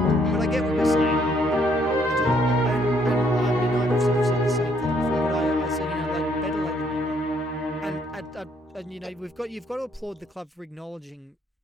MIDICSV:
0, 0, Header, 1, 5, 480
1, 0, Start_track
1, 0, Tempo, 741656
1, 27, Time_signature, 3, 2, 24, 8
1, 1468, Tempo, 788436
1, 1948, Tempo, 849858
1, 2428, Tempo, 925926
1, 5754, End_track
2, 0, Start_track
2, 0, Title_t, "Viola section"
2, 0, Program_c, 0, 48
2, 512, Note_on_c, 0, 63, 53
2, 959, Note_off_c, 0, 63, 0
2, 982, Note_on_c, 0, 67, 54
2, 1218, Note_off_c, 0, 67, 0
2, 1223, Note_on_c, 0, 72, 58
2, 1469, Note_off_c, 0, 72, 0
2, 1471, Note_on_c, 0, 70, 52
2, 1706, Note_off_c, 0, 70, 0
2, 1710, Note_on_c, 0, 68, 57
2, 1950, Note_off_c, 0, 68, 0
2, 1950, Note_on_c, 0, 66, 57
2, 2429, Note_off_c, 0, 66, 0
2, 2434, Note_on_c, 0, 68, 52
2, 2902, Note_on_c, 0, 63, 37
2, 2908, Note_off_c, 0, 68, 0
2, 4507, Note_off_c, 0, 63, 0
2, 5754, End_track
3, 0, Start_track
3, 0, Title_t, "Grand piano"
3, 0, Program_c, 1, 0
3, 0, Control_c, 1, 64, 127
3, 31, Note_on_c, 1, 39, 36
3, 41, Control_c, 1, 64, 0
3, 146, Control_c, 1, 64, 127
3, 490, Note_off_c, 1, 39, 0
3, 502, Note_on_c, 1, 58, 27
3, 505, Note_on_c, 1, 63, 27
3, 508, Note_on_c, 1, 67, 29
3, 954, Note_off_c, 1, 58, 0
3, 956, Note_off_c, 1, 63, 0
3, 958, Note_off_c, 1, 67, 0
3, 982, Note_on_c, 1, 58, 27
3, 984, Note_on_c, 1, 63, 29
3, 987, Note_on_c, 1, 67, 31
3, 1443, Note_off_c, 1, 58, 0
3, 1444, Note_off_c, 1, 63, 0
3, 1445, Note_off_c, 1, 67, 0
3, 1466, Note_on_c, 1, 35, 37
3, 1479, Control_c, 1, 64, 0
3, 1580, Control_c, 1, 64, 127
3, 1932, Note_off_c, 1, 35, 0
3, 1948, Note_on_c, 1, 59, 29
3, 1950, Note_on_c, 1, 63, 28
3, 1953, Note_on_c, 1, 68, 30
3, 2405, Note_off_c, 1, 59, 0
3, 2406, Note_off_c, 1, 63, 0
3, 2408, Note_off_c, 1, 68, 0
3, 2423, Note_on_c, 1, 59, 28
3, 2426, Note_on_c, 1, 63, 28
3, 2429, Note_on_c, 1, 68, 32
3, 2882, Note_off_c, 1, 59, 0
3, 2884, Note_off_c, 1, 63, 0
3, 2885, Note_off_c, 1, 68, 0
3, 2904, Note_on_c, 1, 39, 22
3, 2918, Control_c, 1, 64, 0
3, 2938, Note_on_c, 1, 51, 23
3, 2978, Note_on_c, 1, 58, 23
3, 3014, Note_on_c, 1, 63, 23
3, 3048, Note_on_c, 1, 67, 24
3, 3052, Control_c, 1, 64, 127
3, 3087, Note_on_c, 1, 75, 25
3, 4510, Note_off_c, 1, 39, 0
3, 4543, Note_off_c, 1, 51, 0
3, 4583, Note_off_c, 1, 58, 0
3, 4620, Note_off_c, 1, 63, 0
3, 4654, Note_off_c, 1, 67, 0
3, 4692, Note_off_c, 1, 75, 0
3, 5754, End_track
4, 0, Start_track
4, 0, Title_t, "Harp"
4, 0, Program_c, 2, 46
4, 0, Note_on_c, 2, 63, 32
4, 35, Note_on_c, 2, 51, 42
4, 279, Note_on_c, 2, 67, 33
4, 507, Note_off_c, 2, 63, 0
4, 515, Note_on_c, 2, 63, 29
4, 749, Note_on_c, 2, 70, 36
4, 980, Note_off_c, 2, 67, 0
4, 988, Note_on_c, 2, 67, 33
4, 1216, Note_off_c, 2, 63, 0
4, 1224, Note_on_c, 2, 63, 31
4, 1471, Note_on_c, 2, 47, 39
4, 1490, Note_off_c, 2, 51, 0
4, 1490, Note_off_c, 2, 67, 0
4, 1490, Note_off_c, 2, 70, 0
4, 1699, Note_off_c, 2, 63, 0
4, 1706, Note_on_c, 2, 63, 32
4, 1952, Note_on_c, 2, 59, 30
4, 2186, Note_on_c, 2, 68, 33
4, 2427, Note_off_c, 2, 63, 0
4, 2434, Note_on_c, 2, 63, 33
4, 2658, Note_off_c, 2, 59, 0
4, 2665, Note_on_c, 2, 59, 25
4, 2909, Note_on_c, 2, 51, 25
4, 2925, Note_off_c, 2, 59, 0
4, 2926, Note_off_c, 2, 47, 0
4, 2926, Note_off_c, 2, 68, 0
4, 2946, Note_on_c, 2, 58, 24
4, 2976, Note_off_c, 2, 63, 0
4, 2982, Note_on_c, 2, 63, 23
4, 3019, Note_on_c, 2, 67, 24
4, 3055, Note_on_c, 2, 75, 24
4, 4587, Note_off_c, 2, 63, 0
4, 4613, Note_off_c, 2, 58, 0
4, 4625, Note_off_c, 2, 67, 0
4, 4660, Note_off_c, 2, 75, 0
4, 4931, Note_off_c, 2, 51, 0
4, 5754, End_track
5, 0, Start_track
5, 0, Title_t, "Cello section"
5, 0, Program_c, 3, 48
5, 34, Note_on_c, 3, 51, 46
5, 1445, Note_off_c, 3, 51, 0
5, 1470, Note_on_c, 3, 47, 39
5, 2749, Note_off_c, 3, 47, 0
5, 2902, Note_on_c, 3, 51, 29
5, 4508, Note_off_c, 3, 51, 0
5, 5754, End_track
0, 0, End_of_file